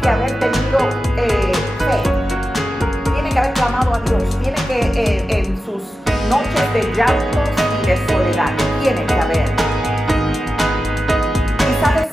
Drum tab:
CC |----------------|----------------|----------------|x---------------|
HH |x-xxx-xxx-xxxxxx|x-xxx-xxx-xxxxxx|xxxxxxxxxxxx----|x-xxx-xxxxxxxxxx|
CP |----x-------x---|----x-------x---|----x-----------|----x-------x---|
SD |----o-------o---|----o-------o---|----o-----------|----o-------o---|
BD |o-------o-o-----|o-----o-o-o---o-|o-----o-o-o-----|o-------o-o---o-|

CC |----------------|----------------|
HH |x-xxx-xxxxxxxxxx|x-xxx-xxxxxxxxxx|
CP |----x-------x---|----x-------x---|
SD |----o-------o---|----o-------o---|
BD |o-------o-o-----|o-------o-o---o-|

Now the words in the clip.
que haber tenido eh, fe, tiene que haber clamado a Dios, tiene que eh, en sus noches de llantos y de soledad, tiene que haber. Y sabes